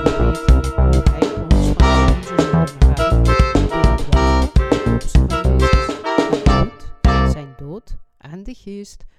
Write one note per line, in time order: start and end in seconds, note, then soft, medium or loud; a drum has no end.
0.00 1.47 E4 medium
0.00 1.47 A#4 medium
0.00 1.47 E5 medium
0.05 0.11 A#1 soft
0.05 snare loud
0.20 0.30 A#1 medium
0.35 closed hi-hat medium
0.49 0.59 C2 medium
0.49 kick loud
0.49 closed hi-hat medium
0.64 0.69 C2 soft
0.64 closed hi-hat loud
0.78 0.99 C2 medium
0.93 closed hi-hat medium
1.06 kick loud
1.06 closed hi-hat medium
1.22 snare loud
1.36 1.42 G1 soft
1.51 1.72 G1 medium
1.51 kick loud
1.51 open hi-hat medium
1.65 snare soft
1.65 closed hi-hat medium
1.80 2.12 C2 loud
1.80 2.04 E4 loud
1.80 2.04 G4 loud
1.80 2.03 A#4 loud
1.80 kick loud
1.80 crash medium
1.94 snare soft
1.94 closed hi-hat soft
2.08 kick medium
2.08 closed hi-hat medium
2.23 2.66 G4 medium
2.23 2.66 A4 medium
2.23 2.66 C5 medium
2.23 closed hi-hat soft
2.39 2.45 E2 soft
2.39 snare loud
2.53 2.64 E2 medium
2.67 closed hi-hat medium
2.82 2.93 C2 medium
2.82 kick medium
2.82 closed hi-hat medium
2.97 3.03 A#1 soft
2.97 3.07 E4 medium
2.97 3.06 A#4 medium
2.97 3.06 E5 loud
2.97 closed hi-hat medium
3.10 3.33 A#1 medium
3.10 closed hi-hat soft
3.25 3.49 G4 loud
3.25 3.50 A4 loud
3.25 3.49 C5 loud
3.25 closed hi-hat medium
3.39 kick loud
3.39 closed hi-hat medium
3.55 3.66 G1 medium
3.55 snare medium
3.69 3.93 E4 medium
3.69 3.93 G4 medium
3.69 3.93 A#4 medium
3.69 closed hi-hat soft
3.84 3.95 A#1 loud
3.84 kick loud
3.84 closed hi-hat medium
3.98 snare soft
3.98 closed hi-hat medium
4.12 4.45 C2 loud
4.12 4.37 E4 loud
4.12 4.37 G4 loud
4.12 4.37 A#4 loud
4.12 kick loud
4.12 closed hi-hat medium
4.27 closed hi-hat soft
4.42 closed hi-hat medium
4.56 4.98 G4 medium
4.56 4.98 A4 medium
4.56 4.98 C5 medium
4.56 kick medium
4.56 closed hi-hat soft
4.71 4.77 A#1 soft
4.71 snare loud
4.86 4.97 A#1 medium
4.86 closed hi-hat soft
5.01 closed hi-hat medium
5.15 5.26 C2 medium
5.15 kick medium
5.15 closed hi-hat medium
5.30 5.36 C2 soft
5.30 5.39 E4 medium
5.30 5.39 A#4 medium
5.30 5.39 E5 medium
5.30 closed hi-hat medium
5.44 5.66 C2 medium
5.44 closed hi-hat soft
5.59 5.83 G4 loud
5.59 5.83 A4 loud
5.59 5.83 C5 loud
5.59 closed hi-hat medium
5.73 kick loud
5.73 closed hi-hat medium
5.89 snare medium
6.03 6.26 E4 medium
6.03 6.26 G4 medium
6.03 6.27 A#4 medium
6.18 snare loud
6.33 snare medium
6.46 6.63 C2 loud
6.46 6.59 A#3 medium
6.46 6.59 A4 medium
6.46 6.59 D5 loud
6.46 kick loud
6.46 snare medium
7.04 7.32 C2 medium
7.04 7.25 A#3 medium
7.04 7.25 A4 medium
7.04 7.25 D5 loud
7.04 kick loud
7.04 crash medium